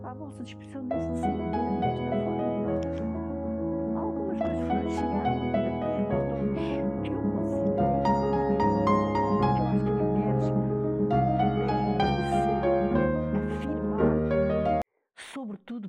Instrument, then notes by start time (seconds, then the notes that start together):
grand piano
Already playing: G#2 G#3 C4 D#4 G#4
0.91 E2 E5
1.09 B3
1.23 G#3 F#5
1.39 E4
1.53 B3 G#5
1.69 G#3
1.82 B2 F#5
1.98 B3
2.12 G#3 E5
2.27 E4
2.39 B3 D#5
2.57 G#3
2.64 E2 C#5
2.84 C#4
3.00 A3
3.14 E4
3.29 C#4
3.44 A3
3.58 E3
3.72 C#4
3.87 A3
4.02 E4
4.16 C#4
4.28 A3
4.41 E2 E5
4.57 B3
4.70 G#3 F#5
4.85 E4
4.97 B3 G#5
5.13 G#3
5.25 B2 F#5
5.41 B3
5.54 G#3 E5
5.69 E4
5.82 B3 D#5
5.98 G#3
6.11 C#2 C#5
6.27 C#4
6.41 G#3
6.56 E4
6.70 C#4
6.83 G#3
6.97 G#2
7.11 C#4
7.24 G#3
7.38 E4
7.52 C#4
7.65 G#3
7.78 C#2 F5
7.94 C#4
8.05 G#3 A#5
8.22 G#4
8.33 C#4 G#5
8.49 G#3
8.60 G#2 A#5
8.75 C#4
8.87 G#3 C6
9.04 G#4
9.15 C#4 A#5
9.30 G#3
9.39 C2 G#5
9.59 D#4
9.72 G#3
9.86 G#4
10.00 D#4
10.14 G#3
10.28 C3
10.42 D#4
10.56 G#3
10.70 G#4
10.84 D#4
10.99 G#3
11.11 C2 F5
11.27 D#4
11.39 G#3 F#5
11.57 G#4
11.68 D#4 G#5
11.86 G#3
12.00 C#2 G5
12.18 F4
12.32 G#3 F5
12.48 G#4
12.63 F4 C#5
12.81 G#3
12.91 D#2
12.95 C5
13.15 D#4
13.33 G#3
13.51 G#4
13.68 D#4
13.84 G#3
13.98 D#2 D#4 G4 A#4
14.17 D#4
14.31 G3 C#5
14.50 A#4 D#5
14.65 D#4 F5